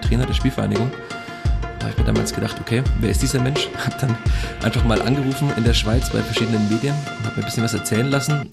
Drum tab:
HH |x---x---x---x---|x---x---x---x---|x---x---x---x---|x---x---x---x---|
SD |------r-o-------|--r--rr-o--r----|-----rr-o-------|--r--rr-o--r----|
BD |o--o------------|o-----o---------|o--o------------|o-----o---------|

HH |x---x---x---x---|----------------|
SD |-----rr-o-------|----------------|
BD |o--o------------|----------------|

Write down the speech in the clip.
Trainer der Spielvereinigung. Und da habe ich mir damals gedacht, okay, wer ist dieser Mensch? Hab dann einfach mal angerufen in der Schweiz bei verschiedenen Medien und habe mir ein bisschen was erzählen lassen.